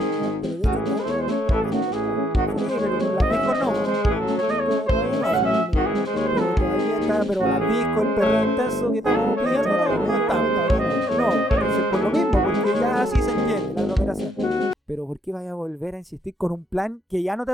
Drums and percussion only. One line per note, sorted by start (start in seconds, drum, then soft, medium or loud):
0.11 snare soft
0.22 snare soft
0.43 snare soft
0.64 kick medium
0.85 snare soft
0.96 snare soft
1.06 snare soft
1.27 snare soft
1.49 kick medium
1.71 snare soft
1.81 snare soft
1.91 snare soft
2.35 kick medium
2.57 snare soft
2.68 snare soft
2.77 snare soft
2.99 snare soft
3.20 kick medium
3.32 snare soft
3.42 snare soft
3.54 snare soft
3.62 snare soft
3.73 snare soft
3.83 snare soft
3.93 snare soft
4.05 kick medium
4.27 snare soft
4.38 snare soft
4.48 snare soft
4.70 snare soft
4.89 kick medium
5.12 snare soft
5.32 snare soft
5.53 snare soft
5.73 kick medium
5.94 snare soft
6.04 snare soft
6.15 snare soft
6.36 snare soft
6.57 kick medium
6.78 snare soft
7.01 snare soft
7.12 snare soft
7.20 snare soft
7.31 snare soft
10.70 kick medium
10.89 snare soft
11.00 snare soft
11.10 snare soft
11.30 snare soft
11.51 kick medium
11.71 snare soft
11.92 snare soft
12.13 snare soft
12.33 kick medium
12.53 snare soft
12.65 snare soft
12.74 snare soft
12.95 snare soft
13.15 kick medium
13.27 snare soft
13.37 snare soft
13.56 snare soft
13.76 snare soft
13.88 snare soft
13.97 kick medium
14.18 snare soft
14.39 snare soft
14.50 snare soft
14.60 snare soft